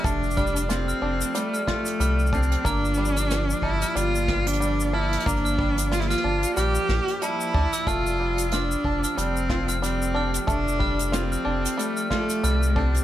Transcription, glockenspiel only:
X:1
M:4/4
L:1/16
Q:"Swing 16ths" 1/4=92
K:F
V:1 name="Glockenspiel"
z2 f' z2 f' z3 f' z2 f' z3 | f' z2 f' z3 f' z2 f' z3 f' z | z f' z3 f' z2 f' z3 a z2 e' | f' z3 f' z2 f' z3 f' z2 f' z |
z2 f' z2 f' z3 f' z2 f' z3 |]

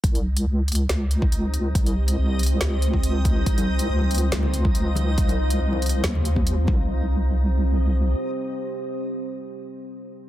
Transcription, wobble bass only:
X:1
M:4/4
L:1/8
Q:1/4=140
K:Cphr
V:1 name="Wobble bass" clef=bass
C,,2 D,,2 D,,4 | C,,2 C,,2 D,,4 | C,,2 D,,2 D,,4 | C,,2 C,,2 E,,3 C,,- |
C,,6 z2 | z8 |]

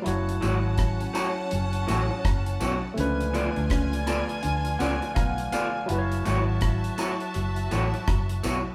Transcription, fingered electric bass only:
X:1
M:4/4
L:1/16
Q:"Swing 16ths" 1/4=82
K:F#m
V:1 name="Fingered electric bass" clef=bass
F,,,2 G,,,4 z2 F,,,2 A,,, z F,,,2 B,,, z | C,,3 D,, C,,3 z D,,2 C,, z B,,,2 z2 | F,,,2 G,,,4 z2 F,,,2 A,,, z F,,,2 B,,, z |]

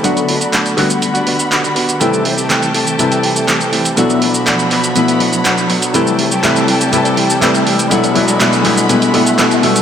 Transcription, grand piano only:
X:1
M:4/4
L:1/8
Q:1/4=122
K:Ador
V:1 name="Grand piano"
[D,F,A,B,F]3 [D,G,A,B,F]4- [D,G,A,B,F] | [C,G,A,EB]4 [C,G,A,EB]4 | [B,,F,A,B,E]4 [B,,A,B,E]4 | [C,G,A,EB]2 [C,G,A,EB]2 [C,G,A,EB]2 [C,G,A,EB]2 |
[B,,F,A,B,E] [B,,F,A,B,E] [B,,F,A,B,E] [B,,G,A,B,E] [B,,G,A,B,E] [B,,G,A,B,E] [B,,G,A,B,E] [B,,G,A,B,E] |]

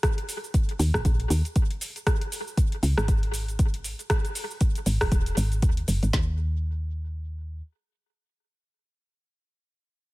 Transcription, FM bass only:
X:1
M:4/4
L:1/16
Q:"Swing 16ths" 1/4=118
K:Abdor
V:1 name="FM bass" clef=bass
z6 E,, B,,, B,,,2 E,, z4 z | z6 D,, A,,,8 z | z6 A,,, E,,, E,,,2 A,,,2 E,,2 G,,, A,,, | E,,12 z4 |
z16 |]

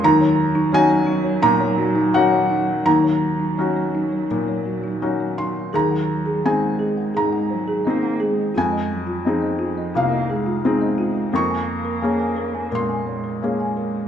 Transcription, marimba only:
X:1
M:4/4
L:1/16
Q:1/4=86
K:Ebdor
V:1 name="Marimba"
E d z E d d E d E d G E B d E z | E d z E d d E d E d G E B d E z | A g z A g g A g A g c A e g A z | F e z F e e F e F e A F c e F z |
B a z B a a B a B a d B f a B z |]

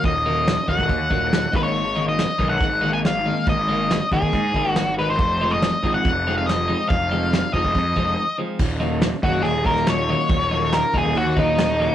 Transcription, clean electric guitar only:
X:1
M:4/4
L:1/8
Q:1/4=140
K:Ebm
V:1 name="Clean electric guitar"
[E,G,B,E] [E,G,B,E] z [E,G,B,E] z [E,G,B,E] z [E,A,B,E] | z [E,A,B,E] z [E,A,B,E] z [E,A,B,E] z [E,A,B,E] | z [E,A,B,E] z [E,A,B,E] z [E,A,B,E] z [E,A,B,E] | z [F,A,=CE] z [F,A,CE] z [F,A,CE] z [F,A,CE] |
z [F,A,=CE] z [F,A,CE] z [F,A,CE] z [F,A,CE] | z [E,G,B,E] z [E,G,B,E] z [E,G,B,E] z [E,G,B,E] | z [E,G,B,E] z [E,G,B,E] z [E,G,B,E] z [E,G,B,E] |]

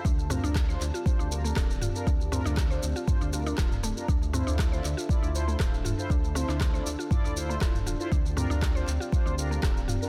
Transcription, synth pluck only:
X:1
M:4/4
L:1/16
Q:"Swing 16ths" 1/4=119
K:Cmix
V:1 name="Synth pluck"
D z C D z c z F z D z A, A z F z | D z C D z c z F z D F D F z A, z | D z C D z c z F z D z A, A z F z | D z C D z c z F z D z A, A z F z |
D z C D z c z F z D z A, A z F z |]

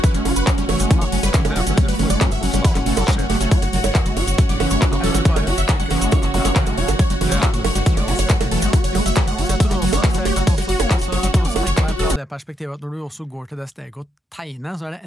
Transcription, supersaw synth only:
X:1
M:4/4
L:1/16
Q:1/4=138
K:F#phr
V:1 name="Supersaw synth"
B C C B C C c C C c C B C C F C | C B C d C e C C B C C A C C G C | c F F c F F c F F d F c F F A F | F c F e F f F F c F F c F F c F |
c F F c F F c F F d F c F F A F | F c F e F f F F e F F c F F c F | c F F c F F c F F d F c F F A F |]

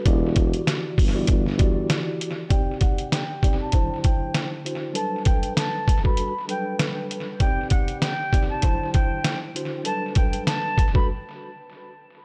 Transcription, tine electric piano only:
X:1
M:4/4
L:1/16
Q:"Swing 16ths" 1/4=98
K:G
V:1 name="Tine electric piano"
[E,EFGd]6 z [E,EFGd]2 z [E,EFGd]6 | [C,C_EGd]4- [C,CEGd] z [C,CEGd]2 [D,F,D=Ec]6 [D,DEFc]2 | [F,G,DAB]6 z [G,DFAB]2 z [F,G,DAB]6 | [C,C_EGd]4- [C,CEGd] z [C,CEGd]2 [D,F,D=Ec]6 [D,DEFc]2 |
[F,G,DAB]6 z [G,DFAB] z8 |]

